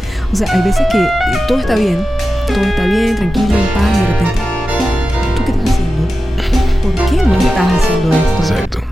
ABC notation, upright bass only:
X:1
M:4/4
L:1/8
Q:"Swing" 1/4=139
K:Gb
V:1 name="Upright bass" clef=bass
G,,,2 B,,,2 D,,2 F,,2 | z8 | [K:Gm] G,,,2 A,,,2 B,,,2 F,,,2 | G,,,2 ^A,,,2 =B,,,2 ^C,,2 |
C,,2 D,,2 E,, z G,,2 |]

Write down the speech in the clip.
o sea, hay veces que eh, todo está bien, todo está bien, tranquilo, en paz, y de repente, ¿tú qué estás haciendo? ¿Por qué no estás haciendo esto? Exacto.